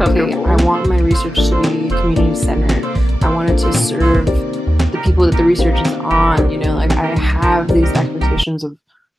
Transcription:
0.00 8.43 C3 medium
0.00 8.43 A#3 medium
0.06 0.17 A#1 loud
0.06 0.74 A#3 loud
0.06 0.74 D4 medium
0.06 0.75 F4 medium
0.06 4.23 A4 medium
0.06 0.75 A4 medium
0.06 0.75 C5 loud
0.06 6.33 D5 medium
0.06 kick loud
0.06 closed hi-hat medium
0.32 closed hi-hat medium
0.46 0.66 C2 loud
0.58 snare loud
0.58 clap medium
0.58 closed hi-hat loud
0.73 0.83 F4 medium
0.73 0.83 A4 medium
0.73 0.83 C5 loud
0.85 1.05 C2 medium
0.85 kick loud
0.85 closed hi-hat medium
0.98 closed hi-hat medium
1.11 1.23 F4 medium
1.11 1.23 A4 medium
1.11 1.23 C5 medium
1.11 kick loud
1.11 closed hi-hat loud
1.37 1.58 A1 loud
1.37 1.88 A#3 medium
1.37 1.88 D4 medium
1.37 1.88 F4 medium
1.37 1.88 A4 medium
1.37 1.89 D5 medium
1.37 closed hi-hat medium
1.51 1.62 F4 medium
1.51 1.62 A4 medium
1.51 1.62 C5 loud
1.63 snare loud
1.63 clap medium
1.63 closed hi-hat medium
1.90 2.11 F1 loud
1.90 2.07 F4 medium
1.90 2.07 A4 medium
1.90 2.07 C5 loud
1.90 closed hi-hat medium
2.16 2.27 A#1 loud
2.16 2.85 A#3 medium
2.16 2.85 D4 medium
2.16 2.85 F4 medium
2.16 2.85 A4 medium
2.16 2.85 D5 medium
2.16 kick loud
2.16 closed hi-hat medium
2.43 kick medium
2.43 closed hi-hat medium
2.57 2.77 A1 medium
2.69 snare loud
2.69 clap loud
2.69 closed hi-hat medium
2.83 2.93 F4 medium
2.83 2.93 A4 medium
2.83 2.93 C5 loud
2.83 closed hi-hat medium
2.95 3.16 A#1 loud
2.95 kick medium
2.95 open hi-hat medium
3.09 closed hi-hat soft
3.21 3.34 F4 medium
3.21 3.34 A4 medium
3.21 3.34 C5 medium
3.21 kick loud
3.21 closed hi-hat medium
3.48 3.68 A#1 medium
3.48 3.99 A#3 medium
3.48 3.99 D4 medium
3.48 3.99 F4 medium
3.48 3.99 A4 medium
3.48 3.99 C5 medium
3.48 kick loud
3.48 closed hi-hat medium
3.62 3.73 F4 medium
3.62 3.73 A4 medium
3.62 3.73 C5 medium
3.74 3.85 A#2 loud
3.74 snare loud
3.74 clap medium
3.74 closed hi-hat medium
4.00 4.11 C2 loud
4.00 4.18 F4 medium
4.00 4.18 A4 medium
4.00 4.18 C5 loud
4.00 open hi-hat medium
4.15 4.24 G1 medium
4.15 kick loud
4.27 4.38 C2 loud
4.27 8.43 D#3 medium
4.27 4.95 C4 medium
4.27 4.95 D#4 medium
4.27 4.96 G4 medium
4.27 4.96 A#4 medium
4.27 4.96 D5 loud
4.27 kick loud
4.27 closed hi-hat medium
4.53 closed hi-hat medium
4.67 4.88 D#2 medium
4.79 snare loud
4.79 clap medium
4.79 closed hi-hat medium
4.94 5.04 D#4 medium
4.94 5.04 G4 medium
4.94 5.04 A#4 medium
5.06 5.26 D#2 loud
5.06 kick medium
5.06 closed hi-hat medium
5.20 closed hi-hat soft
5.32 5.44 D#4 medium
5.32 5.44 G4 medium
5.32 5.44 A#4 medium
5.32 kick loud
5.32 closed hi-hat medium
5.58 5.79 A#1 loud
5.58 6.09 C4 medium
5.58 6.10 D#4 medium
5.58 6.10 G4 medium
5.58 6.10 A#4 medium
5.58 6.10 F5 medium
5.58 closed hi-hat medium
5.73 5.83 D#4 medium
5.73 5.83 G4 medium
5.73 5.83 A#4 medium
5.85 snare loud
5.85 clap medium
5.85 closed hi-hat medium
6.11 6.31 G1 medium
6.11 6.45 D#4 medium
6.11 6.45 G4 loud
6.11 6.45 A#4 medium
6.11 closed hi-hat medium
6.37 6.48 C2 loud
6.37 7.06 C4 medium
6.37 8.43 D#4 medium
6.37 7.06 D#4 medium
6.37 7.06 G4 medium
6.37 7.06 A#4 medium
6.37 7.06 D5 medium
6.37 kick loud
6.37 closed hi-hat loud
6.64 kick medium
6.64 closed hi-hat medium
6.77 6.98 A#1 medium
6.90 snare loud
6.90 clap loud
6.90 closed hi-hat loud
7.03 7.14 D#4 medium
7.03 7.14 G4 medium
7.03 7.14 A#4 medium
7.16 7.37 C2 medium
7.16 kick medium
7.16 closed hi-hat medium
7.30 closed hi-hat soft
7.42 7.54 D#4 medium
7.42 7.54 G4 medium
7.42 7.54 A#4 medium
7.42 kick loud
7.42 closed hi-hat medium
7.69 7.89 C2 medium
7.69 8.20 C4 medium
7.69 8.20 D#4 medium
7.69 8.20 G4 medium
7.69 8.20 A#4 medium
7.69 8.20 D5 medium
7.69 kick loud
7.69 closed hi-hat medium
7.83 7.93 D#4 medium
7.83 7.93 G4 medium
7.83 7.93 A#4 medium
7.95 8.06 C3 medium
7.95 snare loud
7.95 clap medium
7.95 closed hi-hat medium
8.21 8.32 C2 medium
8.21 8.38 D#4 medium
8.21 8.38 G4 medium
8.21 8.38 A#4 medium
8.21 closed hi-hat medium
8.35 8.43 F1 loud

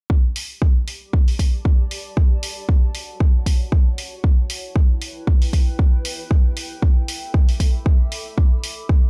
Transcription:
0.10 2.17 G4 medium
0.10 kick loud
0.28 2.90 B5 medium
0.36 open hi-hat loud
0.43 2.17 D5 medium
0.52 4.92 A5 medium
0.62 kick loud
0.88 open hi-hat loud
1.13 kick loud
1.28 open hi-hat medium
1.39 kick medium
1.39 open hi-hat loud
1.65 kick loud
1.91 open hi-hat loud
2.17 3.98 F#4 medium
2.17 kick loud
2.29 4.92 C#5 medium
2.40 3.98 F#5 medium
2.40 open hi-hat loud
2.69 kick loud
2.95 open hi-hat loud
3.20 kick loud
3.46 kick medium
3.46 open hi-hat loud
3.72 kick loud
3.98 7.14 E4 medium
3.98 open hi-hat loud
4.24 7.14 B4 medium
4.24 kick loud
4.50 open hi-hat loud
4.58 7.14 G5 medium
4.76 kick loud
5.02 open hi-hat loud
5.27 kick loud
5.42 open hi-hat medium
5.53 kick medium
5.53 open hi-hat loud
5.79 kick loud
6.05 open hi-hat loud
6.31 9.10 A4 medium
6.31 kick loud
6.54 9.10 E5 medium
6.54 open hi-hat loud
6.70 9.10 B5 medium
6.82 kick loud
7.08 9.10 D6 medium
7.08 open hi-hat loud
7.34 kick loud
7.49 open hi-hat medium
7.60 kick medium
7.60 open hi-hat loud
7.86 kick loud
8.12 open hi-hat loud
8.38 9.10 G4 medium
8.38 kick loud
8.59 9.10 D5 medium
8.64 open hi-hat loud
8.89 kick loud

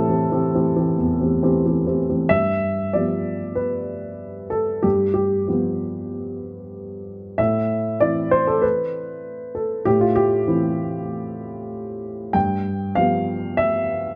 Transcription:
0.00 2.32 A2 medium
0.00 0.09 E3 soft
0.00 0.09 C4 soft
0.00 0.09 G4 medium
0.00 1.97 A4 medium
0.09 0.28 E3 soft
0.09 0.29 C4 soft
0.09 0.29 G4 soft
0.31 0.51 E3 soft
0.31 0.51 C4 medium
0.31 0.52 G4 medium
0.55 0.74 E3 soft
0.55 0.74 C4 soft
0.55 0.75 G4 medium
0.76 0.96 E3 soft
0.76 0.96 C4 soft
0.76 0.96 G4 medium
0.98 1.19 E2 medium
1.20 1.40 E3 soft
1.20 1.40 C4 soft
1.20 1.41 G4 soft
1.43 1.62 E3 medium
1.43 1.62 C4 medium
1.43 1.63 G4 medium
1.65 1.85 E3 soft
1.65 1.85 C4 soft
1.65 1.85 G4 medium
1.86 2.06 E3 soft
1.86 2.06 C4 medium
1.86 2.06 G4 soft
2.10 2.28 E3 soft
2.10 2.28 C4 soft
2.10 2.28 G4 soft
2.29 2.93 G2 medium
2.29 2.94 E5 medium
2.93 4.80 F3 soft
2.93 4.81 B3 soft
2.93 4.81 G4 soft
2.93 3.57 D5 medium
3.55 4.51 B4 medium
4.50 4.83 A4 medium
4.83 5.45 G2 medium
4.83 5.12 G4 medium
5.14 5.47 G4 medium
5.48 7.34 F3 soft
5.48 7.35 B3 soft
5.48 7.35 G4 soft
7.38 7.99 A2 medium
7.38 8.01 E5 medium
8.00 9.82 E3 soft
8.00 9.82 C4 soft
8.00 9.82 E4 soft
8.00 8.31 D5 medium
8.31 8.47 C5 medium
8.47 8.63 A4 medium
8.62 9.54 B4 medium
9.55 9.86 A4 medium
9.85 10.46 A2 medium
9.85 10.01 G4 medium
10.01 10.16 F4 medium
10.16 12.34 G4 medium
10.47 12.30 E3 soft
10.47 12.30 C4 soft
10.47 12.31 E4 soft
12.33 12.95 G2 medium
12.33 12.96 G5 medium
12.95 14.15 F3 soft
12.95 14.15 B3 soft
12.95 14.15 G4 soft
12.95 13.58 F5 medium
13.57 14.15 E5 medium

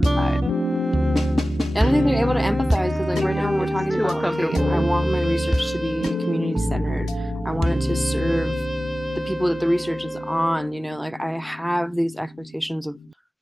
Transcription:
0.00 0.44 C2 medium
0.00 0.11 F3 medium
0.00 0.11 A3 medium
0.00 0.11 C4 medium
0.00 0.12 D4 medium
0.00 0.12 F4 medium
0.00 kick medium
0.04 0.39 D4 medium
0.04 closed hi-hat medium
0.42 1.43 F3 medium
0.42 0.51 B3 medium
0.46 1.44 A3 medium
0.46 1.44 C4 medium
0.46 1.49 C4 medium
0.46 1.45 D4 medium
0.46 1.45 G4 medium
0.46 muted fretless electric bass stroke soft
0.93 1.78 D2 medium
1.16 snare medium
1.38 snare loud
1.60 snare medium
1.79 2.71 C2 medium
1.79 2.78 D#3 medium
1.79 2.78 A#3 medium
1.79 2.78 C4 medium
1.79 2.79 D4 medium
1.79 2.80 G4 medium
1.79 kick medium
1.79 crash medium
1.84 2.77 C4 medium
2.70 4.52 D#2 medium
2.70 kick medium
2.70 closed hi-hat medium
2.75 3.18 D#4 medium
3.13 4.15 D#3 medium
3.13 4.16 A#3 soft
3.13 4.16 C4 medium
3.13 4.16 D4 medium
3.13 4.17 A#4 medium
3.13 cross-stick medium
3.13 closed hi-hat medium
3.21 3.92 G4 medium
3.90 4.14 A4 medium
4.09 4.58 A#4 medium
4.09 closed hi-hat medium
4.52 5.60 F3 medium
4.52 5.60 A3 medium
4.52 5.61 C4 medium
4.52 5.61 D4 medium
4.52 closed hi-hat medium
4.56 5.54 D2 medium
4.56 5.62 A4 medium
4.56 6.52 C5 medium
5.53 6.00 C2 medium
5.53 kick medium
5.53 closed hi-hat medium
6.01 7.16 F3 medium
6.01 7.17 A3 medium
6.01 7.17 C4 medium
6.01 7.18 D4 medium
6.01 muted fretless electric bass stroke soft
6.01 cross-stick medium
6.01 closed hi-hat medium
6.05 6.12 G#4 medium
6.12 7.22 A4 medium
6.55 7.59 A1 medium
6.55 7.04 A5 medium
7.08 7.59 F5 medium
7.08 closed hi-hat soft
7.54 10.63 D#3 medium
7.54 10.67 A#3 medium
7.62 10.72 C2 medium
7.62 10.71 C4 medium
7.62 kick medium
7.62 ride medium
7.66 10.75 D4 medium
7.66 10.75 C5 medium
7.70 10.79 G4 medium

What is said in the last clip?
empathize. I don't think they're able to empathize because, like, right now when we're talking about, okay, I want my research to be community centered. I want it to serve the people that the research is on. You know, like I have these expectations of